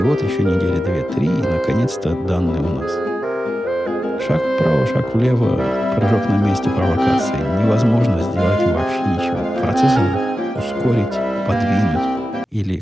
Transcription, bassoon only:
\new Staff \with { instrumentName = "Bassoon" } { \clef bass \time 7/8 \tempo 4 = 152 c,4 g,4 c,4. | c,4 g,4 c,4. | f,4 c4 f,4. | c,4 g,4 c,4. |
c,4 g,4 c,4. | c,4 g,4 c,4. | f,4 c4 f,4. | des,4 aes,4 des,4. |
c,4 g,4 c,4. | }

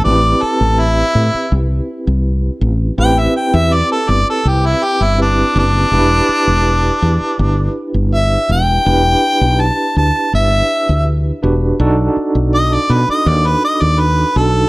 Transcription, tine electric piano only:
\new Staff \with { instrumentName = "Tine electric piano" } { \time 4/4 \key e \minor \tempo 4 = 82 <c' e' g' b'>1 | <c' e' g' b'>2. <c' e' g' b'>4 | <d' e' g' b'>1 | <d' e' g' b'>2.~ <d' e' g' b'>8 <d' fis' g' b'>8 |
<d' dis' fis' a'>2.~ <d' dis' fis' a'>8 <d' dis' fis' a'>8 | }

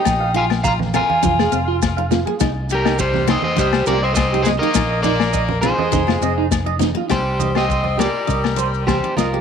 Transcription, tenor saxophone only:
\new Staff \with { instrumentName = "Tenor saxophone" } { \time 4/4 \key c \minor \tempo 4 = 102 ees'8 f'8 f'8 f'2 r8 | r8 g8 g8 c'16 c'16 g8 bes16 c'16 c'8 aes16 bes16~ | bes8 bes4 aes4. r4 | g8. c'8. g4. g8 f8 | }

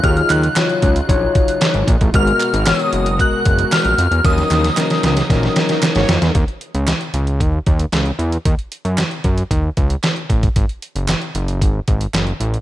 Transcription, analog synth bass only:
\new Staff \with { instrumentName = "Analog synth bass" } { \clef bass \time 4/4 \key ees \minor \tempo 4 = 114 ees,8 ees,8 r8 des,8 bes,,8 r8. aes,,16 bes,,16 a,,16 | aes,,8 r16 aes,,8 r16 ges,,8. r16 ges,,8 r16 bes,,16 f,16 fes,16 | ees,8 ees,8 r8 des,8 bes,,8 r8. aes,,16 f,16 fes,16 | ees,16 r8 des,8 r16 des,8 ees,8 ees,8 des,8 fes,8 |
ees,16 r8 ges,8 r16 ges,8 ees,8 des,8 r8 a,,8 | aes,,16 r8 ges,,8 r16 ges,,8 aes,,8 aes,,8 ges,,8 a,,8 | }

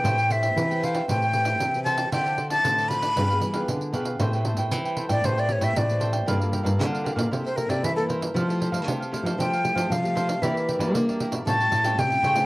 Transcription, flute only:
\new Staff \with { instrumentName = "Flute" } { \time 4/4 \key a \minor \tempo 4 = 116 g''8 e''4 f''8 g''4. a''8 | g''8. a''8. b''4. r4 | r4. r16 d''16 c''16 d''16 des''16 e''16 d''4 | r2 r16 c''16 bes'16 d''16 e''16 a'16 r8 |
r2 g''4 f''4 | e''8 r4. a''4 g''4 | }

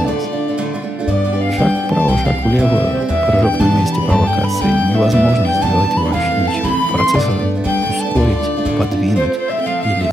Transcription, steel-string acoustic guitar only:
\new Staff \with { instrumentName = "Steel-string acoustic guitar" } { \time 6/8 \key g \mixolydian \tempo 4. = 119 <d, a, d a d' f'>8 <d a d' f'>16 <d a d' f'>8 <d a d' f'>16 <d, a, d a d' f'>8 <d a d' f'>16 <d a d' f'>8 <d a d' f'>16 | <g b d' g'>8 <g b d' g'>16 <b d' g'>8 <b d' g'>16 <g b d' g'>8 <g b d' g'>16 <b d' g'>8 <b d' g'>16 | <c e g c' g'>8 <e g c' g'>16 <g c' g'>8 <g c' g'>16 <c e g c' g'>8 <e g c' g'>16 <g c' g'>8 <g c' g'>16 | <e, b, e b d' g'>8 <e b d' g'>16 <e b d' g'>8 <e b d' g'>16 <e, b, e b d' g'>8 <e b d' g'>16 <e b d' g'>8 <e b d' g'>16 |
<g a b d'>8 <g a b d'>16 <a b d'>8 <a b d'>16 <g a b d'>8 <g a b d'>16 <a b d'>8 <a b d'>16 | <e, b, e g b d'>8 <e g b d'>16 <e g b d'>8 <e g b d'>16 <e, b, e g b d'>8 <e g b d'>16 <e g b d'>8 <e g b d'>16 | <f, c e a c' e'>8 <e a c' e'>16 <e a c' e'>8 <e a c' e'>16 <f, c e a c' e'>8 <e a c' e'>16 <e a c' e'>8 <e a c' e'>16 | <g a b d'>8 <g a b d'>16 <a b d'>8 <a b d'>16 <g a b d'>8 <g a b d'>16 <a b d'>8 <a b d'>16 |
<d, a, d a d' f'>8 <d a d' f'>16 <d a d' f'>8 <d a d' f'>16 <d, a, d a d' f'>8 <d a d' f'>16 <d a d' f'>8 <d a d' f'>16 | \key f \major <f a c' f'>8 <f a c' f'>8 <f a c' f'>16 <a c' f'>16 <f a c' f'>8 <f a c' f'>8 <f a c' f'>16 r16 | }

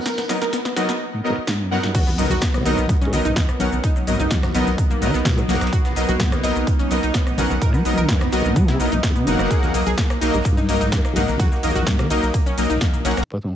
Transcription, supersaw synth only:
\new Staff \with { instrumentName = "Supersaw synth" } { \time 4/4 \key b \major \tempo 4 = 127 r8 <fis b dis' ais' dis''>8 r8 <fis b dis' ais' dis''>8 r8 <fis b dis' ais' dis''>8 r8 <fis b dis' ais' fis''>8 | r8 <fis b dis' ais' dis''>8 r8 <fis b dis' ais' dis''>8 r8 <fis b dis' ais' dis''>8 r8 <fis b dis' ais' fis''>8 | r8 <fis b dis' ais' dis''>8 r8 <fis b dis' ais' dis''>8 r8 <fis b dis' ais' dis''>8 r8 <fis b dis' ais' fis''>8 | r8 <fis b dis' ais' dis''>8 r8 <fis b dis' ais' dis''>8 r8 <fis b dis' ais' dis''>8 r8 <fis b dis' ais' fis''>8 |
r8 <fis b dis' ais' dis''>8 r8 <fis b dis' ais' dis''>8 r8 <fis b dis' ais' dis''>8 r8 <fis ais dis' ais' fis''>8~ | <fis ais dis' ais' fis''>8 <fis ais dis' ais' dis''>8 r8 <fis ais dis' ais' dis''>8 r8 <fis ais dis' ais' dis''>8 r8 <fis ais dis' ais' fis''>8 | r8 <fis ais dis' ais' dis''>8 r8 <fis ais dis' ais' dis''>8 r8 <fis ais dis' ais' dis''>8 r8 <fis ais dis' ais' fis''>8 | }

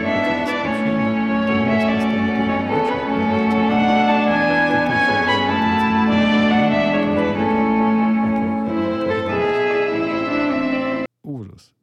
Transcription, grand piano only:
\new Staff \with { instrumentName = "Grand piano" } { \time 6/8 \key a \major \tempo 4. = 99 gis,8 <d' e' b'>8 <d' e' b'>8 a,8 <cis' e' a'>8 <cis' e' a'>8 | fis,8 <cis' fis' a'>8 <cis' fis'>8 <cis' fis' a'>8 <cis' fis' a'>8 <cis' fis' a'>8 | eis,8 <cis' gis' b'>8 <cis' gis' b'>8 fis,8 <cis' fis' a'>8 <cis' fis' a'>8 | b,,8 <d' fis' a'>8 <d' fis' a'>8 e,8 <d' e' b'>8 <d' e' b'>8 |
eis,8 <cis' gis' b'>8 <cis' gis' b'>8 fis,8 <e' fis' a'>8 <e' fis' a'>8 | b,,8 <d' fis' a'>8 <d' fis' a'>8 e,8 <d' e' gis'>8 <d' e' gis'>8 | a,8 <cis' e' a'>8 <cis' e' a'>8 <cis' e' a'>8 <cis' e' a'>8 <cis' e' a'>8 | \key a \minor a,8 c'8 <e' a'>8 b,,8 b8 <e' d''>8 |
a,,8 c'8 e'8 a,,8 c'8 e'8 | }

